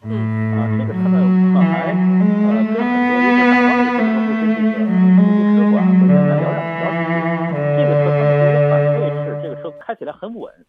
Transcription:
0.05 A2
0.93 F#3
1.60 E3
1.90 F#3
2.20 G#3
2.52 A3
2.80 B3
3.99 A3
4.88 F#3
5.18 G#3
5.77 F#3
6.08 D3
6.39 E3
7.54 D3

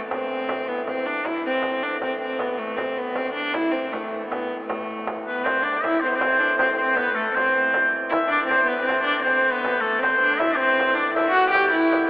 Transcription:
Already playing: A2 E3
0.10 C4, frame drum
0.49 frame drum
0.68 B3
0.87 C4, frame drum
1.07 D4, frame drum
1.23 A2 E3 E4, frame drum
1.44 C4, frame drum
1.62 frame drum
1.83 D4
2.02 C4, frame drum
2.22 C4
2.39 B3, frame drum
2.58 A3, frame drum
2.77 C4, frame drum
2.98 B3
3.15 C4, frame drum
3.34 D4
3.54 E4, frame drum
3.72 C4, frame drum
3.93 A3, frame drum
4.29 B3, frame drum
4.69 A3, frame drum
4.89 frame drum
5.07 frame drum
5.26 B3 B4
5.44 C4 C5, frame drum
5.63 D4 D5, frame drum
5.83 A2 E3 E4 E5, frame drum
6.00 C4 C5, frame drum
6.08 B3
6.16 C4 C5
6.21 frame drum
6.40 D4
6.58 C4 C5, frame drum
6.77 C4 C5
6.96 B3 B4, frame drum
7.15 A3 A4, frame drum
7.33 C4 C5, frame drum
7.74 frame drum
8.10 E4 E5, frame drum
8.29 D4 D5, frame drum
8.47 C4 C5
8.51 frame drum
8.65 B3 B4
8.83 C4
8.87 C5, frame drum
9.04 D4 D5
9.23 C4 C5
9.27 frame drum
9.46 frame drum
9.52 B3 B4
9.65 frame drum
9.81 A3 A4
9.99 C4 C5, frame drum
10.21 D4
10.38 A2 E3 E4 E5, frame drum
10.52 D4
10.56 C4 C5
10.61 frame drum
10.80 frame drum
10.95 D4 D5
11.14 E4 E5, frame drum
11.31 F#4 F#5
11.51 G4 G5, frame drum
11.71 E4, frame drum
11.93 frame drum

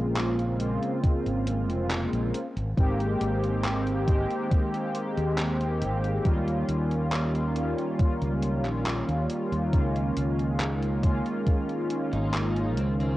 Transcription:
Already playing: A#1 C#3 G#3 A#3 C4 F4
0.16 clap, closed hi-hat
0.39 closed hi-hat
0.59 C#3 G#3 A#3 C4 F4, closed hi-hat
0.83 closed hi-hat
1.04 kick, closed hi-hat
1.26 G#1, closed hi-hat
1.47 closed hi-hat
1.69 F1, closed hi-hat
1.91 clap, closed hi-hat
2.13 A#1, closed hi-hat
2.34 closed hi-hat
2.56 G#1, closed hi-hat
2.76 G#1 D#3 G#3 A#3 C4 G4, kick, closed hi-hat
3.00 closed hi-hat
3.21 G#1, closed hi-hat
3.44 closed hi-hat
3.64 clap, closed hi-hat
3.87 closed hi-hat
4.06 D#3 G#3 A#3 C4 G4, kick, closed hi-hat
4.31 closed hi-hat
4.51 kick, closed hi-hat
4.74 closed hi-hat
4.95 closed hi-hat
5.17 D#2, closed hi-hat
5.38 clap, closed hi-hat
5.61 closed hi-hat
5.82 G#1, closed hi-hat
6.04 closed hi-hat
6.24 D#2 D#3 G3 A#3 C#4 F4, kick, closed hi-hat
6.48 closed hi-hat
6.69 D#2, closed hi-hat
6.91 closed hi-hat
7.12 clap, closed hi-hat
7.35 closed hi-hat
7.54 D#3 G3 A#3 C#4 F4, closed hi-hat
7.78 closed hi-hat
7.99 kick, closed hi-hat
8.22 C#2, closed hi-hat
8.42 closed hi-hat
8.65 A#1, clap, closed hi-hat
8.86 clap, closed hi-hat
9.08 D#2, closed hi-hat
9.30 closed hi-hat
9.52 D#2, closed hi-hat
9.72 C#2 D#3 G#3 A#3 C#4 F4, kick, closed hi-hat
9.96 closed hi-hat
10.17 C#2, closed hi-hat
10.39 closed hi-hat
10.60 clap, closed hi-hat
10.83 closed hi-hat
11.02 D#3 G#3 A#3 C#4 F4, kick, closed hi-hat
11.26 closed hi-hat
11.47 kick, closed hi-hat
11.70 closed hi-hat
11.90 closed hi-hat
12.13 G#1 D#4, closed hi-hat
12.34 clap, closed hi-hat
12.56 closed hi-hat
12.77 C#2 C4, closed hi-hat
13.00 C4, closed hi-hat

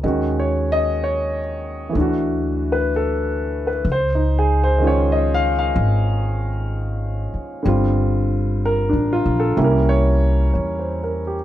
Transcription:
0.03 D#2 D#3 G#3 C#4 F#4
0.40 C#5
0.72 D#5
1.04 C#5
1.89 E3 A3
1.95 D2 D4
2.01 F#4
2.72 B4
2.96 A4
3.67 B4
3.85 C#2
3.92 C5
4.15 D#4
4.39 G#4
4.64 C5
4.78 D#3 G#3 C#4
4.84 F4 C#5
5.12 D#5
5.34 F5
5.59 F5
5.76 G#1
7.34 muted upright bass stroke
7.63 G1 D3 G3 C4
7.68 F4
8.65 A#4
8.89 A1 D4
9.13 F4
9.26 A#1
9.40 A4
9.57 C2 G3 A#3 C#4 E4
9.64 A#4
9.89 C#5
10.54 E2 C#5
10.79 C5
11.04 A#4
11.27 G4

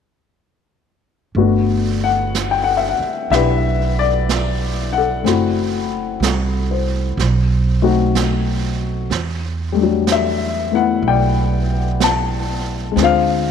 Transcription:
1.35 G1 A3 B3 D4 F#4, brush sweep
2.04 F#5
2.35 brush sweep, snare, hi-hat pedal
2.51 G5
2.64 F#5
2.77 E5
2.89 F#5
2.99 muted upright bass stroke
3.30 B1 D4 E4 G4 B4 E5, brush sweep, snare
3.99 D5
4.29 brush sweep, snare, hi-hat pedal
4.93 F#5
4.98 A4
5.23 F#1 A3 C4 E4, brush sweep, snare
5.28 F#4
6.20 C2 A4, brush sweep, snare, hi-hat pedal
6.71 C5
7.17 B1, brush sweep, snare
7.82 A3 C4 D#4 F#4
8.15 brush sweep, snare, hi-hat pedal
9.10 E2, brush sweep, snare
9.72 G3 A3
9.79 F#3 D4
10.07 brush sweep, snare, hi-hat pedal
10.12 E5
10.71 A3 B3 E4 F#5
11.02 B1, brush sweep
11.08 D5 G5
12.00 A5, brush sweep, snare, hi-hat pedal
12.92 G#3
12.96 D2 C4, brush sweep, snare
13.00 D4 F4 C5
13.04 F5

